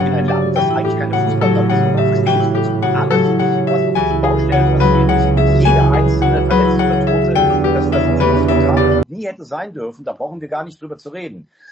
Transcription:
Already playing: double bass G2, harp D3 F#3
0.00 harp C#3, marimba G4, grand piano F#5
0.14 marimba C#5
0.28 marimba G4, grand piano D5
0.42 marimba F#4
0.56 double bass A2, harp E3, marimba G4, grand piano G5
0.71 marimba E4
0.85 grand piano G4, marimba A4
0.99 marimba E4
1.13 harp C#3, marimba F#4, grand piano F#5
1.27 marimba A4
1.41 harp F#3, marimba G4, grand piano A4
1.55 marimba E4
1.70 harp C#3, marimba G4, grand piano F#5
1.84 marimba C#5
1.98 marimba G4, grand piano E5
2.12 marimba F#4
2.26 harp E3, marimba G4, grand piano G5
2.41 marimba E4
2.55 grand piano G4, marimba A4
2.69 marimba E4
2.82 harp C#3, marimba F#4, grand piano F#5
2.97 marimba A4
3.11 harp F#3, marimba G4, grand piano A4
3.25 marimba E4
3.39 harp C#3, marimba G4, grand piano F#5
3.54 marimba C#5
3.67 marimba G4, grand piano E5
3.82 marimba F#4
3.95 double bass C#2, harp E3, marimba G#4, grand piano G#5
4.11 marimba E4
4.24 grand piano G#4, marimba B4
4.39 marimba E4
4.52 harp C#3, marimba F#4, grand piano F#5
4.67 marimba B4
4.80 harp F#3, marimba G#4, grand piano B4
4.95 marimba E4
5.09 harp C#3, marimba G#4, grand piano F#5
5.24 marimba C#5
5.37 marimba G#4, grand piano E5
5.52 marimba F#4
5.65 harp E3, marimba G#4, grand piano G#5
5.80 marimba E4
5.93 grand piano G#4, marimba B4
6.08 marimba E4
6.22 harp C#3, marimba F#4, grand piano F#5
6.37 marimba B4
6.50 harp F#3, marimba G#4, grand piano B4
6.65 marimba E4
6.79 harp C#3, marimba G#4, grand piano F#5
6.93 marimba C#5
7.07 marimba G#4, grand piano E5
7.22 marimba F#4
7.35 double bass E2, harp D3, marimba G4, grand piano G5
7.50 marimba D4
7.64 grand piano G4, marimba B4
7.79 marimba D4
7.92 harp C#3, marimba E4, grand piano E5
8.07 marimba B4
8.20 harp E3, marimba G4, grand piano B4
8.35 marimba D4
8.48 harp C#3, marimba G4, grand piano E5
8.63 marimba C#5
8.77 harp D3, marimba G4, grand piano D5
8.92 marimba E4

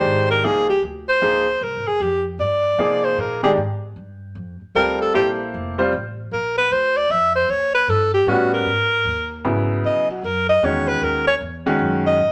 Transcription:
Already playing: upright piano D#3 G#3 D4 G4, alto saxophone C5
0.04 upright bass G#1
0.30 alto saxophone A#4
0.43 upright bass C2, upright piano F3 A#3 D#4 G#4, alto saxophone G#4
0.69 alto saxophone G4
0.82 upright bass D2
1.09 alto saxophone C5
1.22 upright bass C#2, upright piano F3 A#3 D#4 G#4
1.61 upright bass C2, alto saxophone A#4
1.75 upright bass G#1
1.87 upright bass F1, alto saxophone G#4
2.00 upright bass F2, alto saxophone G4
2.39 upright bass G2, alto saxophone D5
2.78 upright bass C3, upright piano F3 A#3 D#4 G#4
3.04 alto saxophone C5
3.18 upright bass A#2, alto saxophone A#4
3.43 upright piano D#3 G#3 D4 G4, alto saxophone G#4
3.57 upright bass G#2
3.96 upright bass G2
4.35 upright bass F2
4.61 muted upright bass stroke
4.75 upright bass D2, upright piano G3 C4 F4 A4, alto saxophone A#4
5.01 alto saxophone A4
5.14 upright bass A#1, upright piano A#3 E4 A4 C5, alto saxophone G4
5.54 upright bass F1
5.78 upright piano G3 C4 F4 C5
5.93 upright bass A1
6.31 upright bass A#1, alto saxophone A#4
6.58 alto saxophone B4
6.71 upright bass D2, alto saxophone C5
6.97 alto saxophone D5
7.10 upright bass F2, alto saxophone E5
7.35 alto saxophone C5
7.49 upright bass D#2, alto saxophone C#5
7.74 alto saxophone B4
7.88 upright bass G2, alto saxophone A4
8.14 alto saxophone G4
8.27 upright bass A2, upright piano G3 B3 C#4 F#4, alto saxophone F#4
8.53 alto saxophone A#4
8.66 upright bass G#2
9.05 upright bass D#2
9.45 upright bass G#1, upright piano C#3 F#3 B3 E4
9.84 upright bass B1, alto saxophone D#5
10.10 alto saxophone F#4
10.23 upright bass F#2, alto saxophone A#4
10.49 alto saxophone D#5
10.62 upright bass E2, upright piano D#3 G#3 C#4 F#4, alto saxophone C#5
10.88 alto saxophone B4
11.01 upright bass D#2, alto saxophone A#4
11.27 alto saxophone C#5
11.41 upright bass E2
11.66 upright piano D#3 G#3 C#4 F#4
11.79 upright bass F#2
12.07 alto saxophone D#5
12.19 upright bass G#2

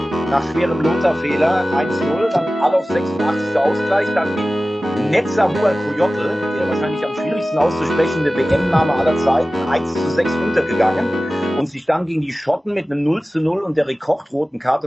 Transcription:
Already playing: alto saxophone G#4
0.11 baritone saxophone E2, synth keys G#3 B3 E4 F#4, alto saxophone F#4
0.25 baritone saxophone D#2
0.54 baritone saxophone E2, synth keys G#3 B3 E4 F#4
0.84 baritone saxophone E2, synth keys G#3 B3 E4 F#4, alto saxophone B4
1.29 baritone saxophone F#2, synth keys G#3 B3 E4 F#4
1.43 alto saxophone B4
1.72 synth keys G#3 B3 E4 F#4
1.88 baritone saxophone F#2
2.01 synth keys G#3 B3 E4 F#4, alto saxophone E5
2.47 synth keys G#3 B3 E4 F#4
2.89 baritone saxophone F#2, synth keys G#3 B3 E4 F#4
3.19 baritone saxophone G#2, synth keys G#3 B3 D#4 G#4, alto saxophone B4
3.65 baritone saxophone G#2, synth keys G#3 B3 D#4 G#4
3.79 alto saxophone B4
4.07 synth keys G#3 B3 D#4 G#4
4.23 baritone saxophone F#2
4.36 baritone saxophone G#2, synth keys G#3 B3 D#4 G#4, alto saxophone G#4
4.82 baritone saxophone F#2, synth keys G#3 B3 D#4 G#4, alto saxophone F#4
4.96 baritone saxophone G#2
5.25 baritone saxophone F#2, synth keys G#3 B3 D#4 G#4
5.49 alto saxophone C#5
5.54 baritone saxophone G#2, synth keys G#3 B3 D#4 G#4, alto saxophone B4
6.00 baritone saxophone G#2, synth keys G#3 B3 D#4 G#4
6.14 alto saxophone B4
6.42 synth keys G#3 B3 D#4 G#4
6.59 baritone saxophone F#2
6.72 synth keys G#3 B3 D#4 G#4, alto saxophone G#4
7.17 synth keys G#3 B3 D#4 G#4, alto saxophone D#5
7.60 baritone saxophone E2, synth keys G#3 B3 E4 F#4
7.89 synth keys G#3 B3 E4 F#4, alto saxophone B4
8.35 baritone saxophone F#2, synth keys G#3 B3 E4 F#4
8.49 alto saxophone B4
8.78 synth keys G#3 B3 E4 F#4
8.94 baritone saxophone F#2
9.07 baritone saxophone E2, synth keys G#3 B3 E4 F#4, alto saxophone G#4
9.38 alto saxophone F#4
9.52 baritone saxophone F#2, synth keys G#3 B3 E4 F#4
9.66 baritone saxophone E2
9.95 baritone saxophone F#2, synth keys G#3 B3 E4 F#4
10.24 baritone saxophone E2, synth keys G#3 B3 E4 F#4, alto saxophone B4
10.70 baritone saxophone F#2, synth keys G#3 B3 E4 F#4
10.84 alto saxophone B4
11.13 synth keys G#3 B3 E4 F#4
11.29 baritone saxophone F#2, alto saxophone G#4
11.42 synth keys G#3 B3 E4 F#4

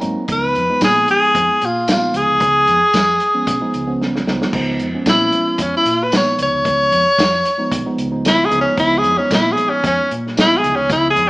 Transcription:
0.01 fingered electric bass G#2, tine electric piano F#3 A#3 C4 D#4 A#5, closed hi-hat
0.28 fingered electric bass C#2, tine electric piano F3 G#3 B3 D#4, kick, closed hi-hat
0.32 tenor saxophone B4
0.55 fingered electric bass F2, closed hi-hat
0.69 tine electric piano F3 G#3 B3 D#4
0.81 fingered electric bass A#2, tenor saxophone G#4, kick, snare, closed hi-hat, tambourine
1.08 tenor saxophone G#4, closed hi-hat
1.35 fingered electric bass F2, kick, closed hi-hat
1.62 fingered electric bass A#2, closed hi-hat
1.66 tenor saxophone F4
1.88 tine electric piano F3 G#3 B3 D#4, tenor saxophone F4, snare, closed hi-hat, tambourine
2.14 fingered electric bass C#2, tenor saxophone G#4, closed hi-hat
2.29 fingered electric bass C#2
2.40 fingered electric bass C#2, kick, closed hi-hat
2.67 fingered electric bass F2, closed hi-hat
2.83 muted fingered electric bass stroke
2.94 fingered electric bass F2, kick, snare, closed hi-hat, tambourine
3.20 closed hi-hat
3.34 tine electric piano F3 G#3 B3 C#4
3.47 fingered electric bass B1, kick, closed hi-hat
3.60 tine electric piano F3 G#3 B3 D#4
3.74 fingered electric bass C#2, closed hi-hat
3.87 tine electric piano F3 G#3 B3 C#4
4.02 snare
4.16 snare
4.27 fingered electric bass C#2, tine electric piano F3 G#3 B3 D#4, snare
4.42 snare
4.53 fingered electric bass C#2, tine electric piano F3 G#3 B3 D#4, kick, crash
4.79 fingered electric bass F2, closed hi-hat
4.94 tine electric piano F3 G#3 B3 C#4, muted fingered electric bass stroke
5.06 fingered electric bass A#2, tenor saxophone E4, kick, snare, closed hi-hat, tambourine
5.32 closed hi-hat
5.58 fingered electric bass F2, tenor saxophone C#4, kick, closed hi-hat
5.77 tenor saxophone E4
5.86 fingered electric bass A#2, closed hi-hat
6.04 tenor saxophone B4
6.12 tine electric piano F3 G#3 B3 D#4, snare, closed hi-hat, tambourine
6.17 tenor saxophone C#5
6.39 fingered electric bass C#2, tenor saxophone C#5, closed hi-hat
6.53 fingered electric bass C#2
6.65 fingered electric bass C#2, kick, closed hi-hat
6.92 fingered electric bass F2, closed hi-hat
7.06 muted fingered electric bass stroke
7.18 fingered electric bass F2, kick, snare, closed hi-hat, tambourine
7.45 closed hi-hat
7.58 tine electric piano F3 G#3 B3 D#4
7.71 fingered electric bass B1, kick, closed hi-hat
7.85 tine electric piano F3 G#3 B3 D#4
7.98 fingered electric bass C#2, closed hi-hat
8.11 tine electric piano F3 G#3 B3 D#4
8.25 tenor saxophone E4, snare, closed hi-hat, tambourine
8.45 tenor saxophone G#4
8.50 fingered electric bass C#2, tine electric piano F3 G#3 B3 D#4, closed hi-hat
8.61 tenor saxophone C#4
8.77 fingered electric bass C#2, tine electric piano F3 G#3 B3 D#4, tenor saxophone E4, kick, closed hi-hat
8.98 tenor saxophone G#4
9.04 fingered electric bass F2, closed hi-hat
9.18 tine electric piano F3 G#3 B3 D#4, tenor saxophone C#4, muted fingered electric bass stroke
9.31 fingered electric bass A#2, tenor saxophone E4, kick, snare, closed hi-hat, tambourine
9.52 tenor saxophone G#4
9.57 closed hi-hat
9.70 tenor saxophone C#4
9.84 fingered electric bass F2, tenor saxophone C#4, kick, closed hi-hat
10.11 fingered electric bass A#2, closed hi-hat
10.27 snare
10.36 tine electric piano F3 G#3 B3 D#4, snare, closed hi-hat, tambourine
10.40 tenor saxophone E4
10.57 tenor saxophone G#4
10.64 fingered electric bass C#2, closed hi-hat
10.76 fingered electric bass C#2, tenor saxophone C#4
10.90 fingered electric bass C#2, tenor saxophone E4, kick, closed hi-hat
11.10 tenor saxophone G#4
11.16 fingered electric bass F2, closed hi-hat

